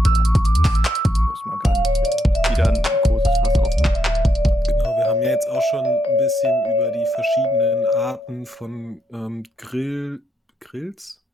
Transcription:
0.05 808-style bass A1, vibraphone E6, closed hi-hat
0.15 closed hi-hat
0.25 vibraphone C#6, closed hi-hat
0.35 808-style bass A1, kick, closed hi-hat
0.45 vibraphone D6, closed hi-hat
0.55 808-style bass E2, closed hi-hat
0.65 808-style bass A1, kick, clap, open hi-hat
0.75 vibraphone E6, closed hi-hat
0.85 clap, closed hi-hat
0.95 closed hi-hat
1.05 808-style bass A1, vibraphone C#6, kick, closed hi-hat
1.15 closed hi-hat
1.65 808-style bass D1, vibraphone F5, kick, closed hi-hat
1.75 closed hi-hat
1.85 vibraphone C#5, closed hi-hat
1.95 closed hi-hat
2.04 vibraphone D5, closed hi-hat
2.12 closed hi-hat
2.18 closed hi-hat
2.25 808-style bass D1, kick
2.35 vibraphone E5, closed hi-hat
2.45 clap, closed hi-hat
2.55 808-style bass F2, closed hi-hat
2.65 808-style bass D1, vibraphone D5, kick, closed hi-hat
2.75 closed hi-hat
2.85 vibraphone C#5, clap, closed hi-hat
3.05 808-style bass D1, kick, closed hi-hat
3.25 808-style bass D1, vibraphone F5, closed hi-hat
3.35 closed hi-hat
3.45 vibraphone C#5, closed hi-hat
3.55 808-style bass D1, kick, closed hi-hat
3.65 vibraphone D5, closed hi-hat
3.72 808-style bass D2, closed hi-hat
3.78 closed hi-hat
3.85 808-style bass D1, kick, clap
3.95 vibraphone E5, closed hi-hat
4.05 clap, closed hi-hat
4.15 closed hi-hat
4.25 808-style bass D1, vibraphone D5, kick, closed hi-hat
4.35 closed hi-hat
4.45 808-style bass D1, kick, closed hi-hat
4.65 closed hi-hat
4.85 vibraphone E5
5.05 vibraphone C#5
5.25 vibraphone D5
5.55 vibraphone E5
5.85 vibraphone D5
6.05 vibraphone C#5
6.45 vibraphone E5
6.65 vibraphone C#5
6.85 vibraphone D5
7.15 vibraphone E5
7.45 vibraphone C#5

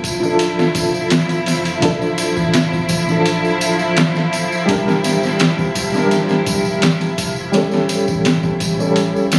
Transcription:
Already playing: sub bass D1, felt piano F3 D4 A4, string section F3 E4
0.04 kick, closed hi-hat, tambourine
0.20 felt piano F3 D4, tambourine
0.25 felt piano A4
0.39 closed hi-hat, tambourine
0.59 snare, tambourine
0.75 kick, closed hi-hat, tambourine
0.94 tambourine
1.10 snare, closed hi-hat, tambourine
1.29 closed hi-hat, tambourine
1.46 sub bass F1, snare, closed hi-hat, tambourine
1.65 closed hi-hat, tambourine
1.80 sub bass D1, felt piano F3 D4, kick, closed hi-hat, tambourine
1.85 felt piano A4
2.02 tambourine
2.18 closed hi-hat, tambourine
2.36 sub bass A1, kick, tambourine
2.54 snare, closed hi-hat, tambourine
2.73 kick, tambourine
2.89 kick, closed hi-hat, tambourine
3.06 felt piano F3 D4, tambourine
3.12 felt piano A4
3.25 closed hi-hat, tambourine
3.45 sub bass D1, tambourine
3.61 closed hi-hat, tambourine
3.79 tambourine
3.97 snare, closed hi-hat, tambourine
4.15 snare, tambourine
4.33 closed hi-hat, tambourine
4.52 tambourine
4.66 sub bass D1, felt piano G3 D4, kick, closed hi-hat, tambourine
4.71 felt piano A#4
4.88 snare, tambourine
5.04 snare, closed hi-hat, tambourine
5.23 snare, tambourine
5.39 snare, closed hi-hat, tambourine
5.58 kick, tambourine
5.75 kick, closed hi-hat, tambourine
5.92 felt piano G3 D4, snare, tambourine
5.97 felt piano A#4
6.11 snare, closed hi-hat, tambourine
6.29 snare, tambourine
6.46 kick, closed hi-hat, tambourine
6.65 tambourine
6.82 snare, closed hi-hat, tambourine
7.01 closed hi-hat, tambourine
7.18 sub bass F1, kick, closed hi-hat, tambourine
7.36 tambourine
7.52 sub bass D1, felt piano G3 C#4, snare, closed hi-hat, tambourine
7.57 felt piano A4
7.71 snare, tambourine
7.89 closed hi-hat, tambourine
8.08 sub bass A1, kick, tambourine
8.25 snare, closed hi-hat, tambourine
8.43 kick, tambourine
8.60 kick, closed hi-hat, tambourine
8.79 felt piano G3 C#4 A4, tambourine
8.96 closed hi-hat, tambourine
9.16 sub bass D1, tambourine
9.32 snare, closed hi-hat, tambourine

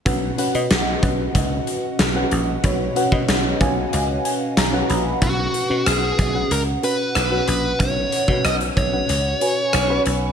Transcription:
0.05 slap bass B1, fm electric piano B2 C#4 F#4 B4 F#5, kick, closed hi-hat
0.38 fm electric piano C#4 F#4 B4 F#5, closed hi-hat
0.54 slap bass B2, fm electric piano C#4 F#4 B4 D#5, closed hi-hat
0.71 slap bass B1, snare, closed hi-hat
1.02 slap bass B1, fm electric piano C#4 F#4 B4 F#5, kick, closed hi-hat
1.35 slap bass C#2, kick, closed hi-hat
1.67 closed hi-hat
1.99 slap bass B1, snare, closed hi-hat
2.15 fm electric piano C#4 F#4 B4 F#5
2.31 slap bass A#1, closed hi-hat
2.63 slap bass B1, fm electric piano B2 C#4 F#4 B4 C#5, kick, closed hi-hat
2.96 fm electric piano C#4 F#4 B4 F#5, closed hi-hat
3.11 slap bass B2, fm electric piano C#4 F#4 B4 D#5, kick
3.28 slap bass B1, snare, closed hi-hat
3.60 slap bass B1, fm electric piano C#4 F#4 B4 F5 G#5, kick, closed hi-hat
3.93 slap bass C#2, fm electric piano F#5, closed hi-hat
4.25 fm electric piano G#5, closed hi-hat
4.57 slap bass B1, fm electric piano A#5, snare, closed hi-hat
4.73 fm electric piano C#4 F#4 B4 F#5
4.89 slap bass A#1, fm electric piano B5, closed hi-hat
5.21 slap bass B1, fm electric piano B2 C#4 F#4 B4 F#5, lead electric guitar F#4, kick, closed hi-hat
5.54 closed hi-hat
5.69 slap bass B2, fm electric piano C#4 F#4 B4 F#5
5.86 slap bass B1, lead electric guitar G#4, cross-stick, closed hi-hat
6.19 slap bass B1, kick, closed hi-hat
6.34 fm electric piano C#4 F#4 B4 F#5
6.51 slap bass C#2, lead electric guitar A#4, closed hi-hat
6.83 fm electric piano C#4 F#4 B4 F#5, lead electric guitar B4, closed hi-hat
7.15 slap bass B1, cross-stick, closed hi-hat
7.31 fm electric piano C#4 F#4 B4 F#5
7.48 slap bass A#1, lead electric guitar B4, closed hi-hat
7.79 slap bass B1, fm electric piano B2 C#4 F#4 B4 F#5, lead electric guitar C#5, kick, closed hi-hat
8.12 closed hi-hat
8.28 slap bass B2, fm electric piano C#4 F#4 B4 F#5, kick
8.45 slap bass B1, lead electric guitar D#5, cross-stick, closed hi-hat
8.61 closed hi-hat
8.77 slap bass B1, lead electric guitar C#5, kick, closed hi-hat
8.92 fm electric piano C#4 F#4 B4 F#5
9.09 slap bass C#2, closed hi-hat
9.41 fm electric piano C#4 F#4 B4 G#5, closed hi-hat
9.73 slap bass B1, fm electric piano F#5, cross-stick, closed hi-hat
9.89 fm electric piano C#4 F#4 B4 F#5 B5
10.06 slap bass B1, closed hi-hat

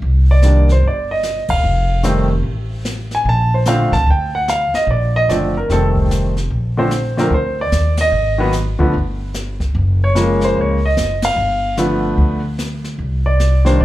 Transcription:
0.02 upright bass C2, brush sweep
0.31 grand piano D5
0.42 grand piano D#3 G3 A#3 D4, snare, hi-hat pedal
0.69 grand piano C5, snare
0.83 upright bass G1, brush sweep
0.87 grand piano D5
1.11 grand piano D#5
1.23 snare, hi-hat pedal
1.48 upright bass E1, grand piano F5, kick, ride
1.63 upright bass F1, brush sweep
2.03 grand piano D#3 G3 A3 C4, snare, hi-hat pedal
2.43 upright bass A1, brush sweep
2.85 snare, hi-hat pedal
3.11 grand piano G#5, snare
3.25 upright bass A#1, grand piano A5, brush sweep
3.54 grand piano C5
3.66 grand piano D3 F3 A3 C4 F5, snare, hi-hat pedal
3.92 upright bass A1, grand piano A5, kick, snare
4.07 upright bass D2, brush sweep
4.11 grand piano G5
4.35 grand piano F#5
4.48 grand piano F5, snare, hi-hat pedal
4.73 grand piano D#5, muted upright bass stroke, snare
4.87 upright bass A#1, grand piano D5, brush sweep
5.16 grand piano D#5
5.28 upright bass F#1, grand piano D3 F3 A3 C4 D5, snare, hi-hat pedal
5.57 grand piano A#4
5.70 upright bass F1, grand piano D#3 G3 A3 C4 A4, brush sweep, snare
5.96 kick
6.11 snare, hi-hat pedal
6.37 snare
6.51 upright bass A#1, brush sweep
6.77 grand piano D3 F3 A3 C4 C5
6.91 snare, hi-hat pedal
7.17 grand piano D3 F3 A3 C4 A#4, snare
7.30 upright bass D2, grand piano C5, brush sweep
7.61 grand piano D5
7.72 upright bass D#2, snare, hi-hat pedal
7.97 grand piano D#5, snare, ride
8.12 upright bass G#1, brush sweep
8.38 grand piano D#3 F#3 A#3 B3
8.52 snare, hi-hat pedal
8.79 upright bass D2, grand piano D3 F3 A3 B3
8.94 upright bass G1, brush sweep
9.34 snare, hi-hat pedal
9.60 kick, snare
9.75 upright bass F#1, brush sweep
10.04 grand piano C#5
10.15 grand piano C#3 F3 G#3 A#3, snare, hi-hat pedal
10.41 grand piano C5, snare
10.55 upright bass C#2, brush sweep
10.61 grand piano C#5
10.86 grand piano D#5
10.97 upright bass F#1, snare, hi-hat pedal
11.22 grand piano F5, snare, ride
11.36 upright bass G1, brush sweep
11.77 grand piano D3 F3 A3 B3, snare, hi-hat pedal
12.18 upright bass D2, brush sweep
12.58 snare, hi-hat pedal
12.84 snare
12.99 upright bass C2, brush sweep
13.26 grand piano D5
13.39 snare, hi-hat pedal
13.65 grand piano D#3 G3 A#3 D4 C5, snare
13.79 upright bass G1, grand piano D5, brush sweep

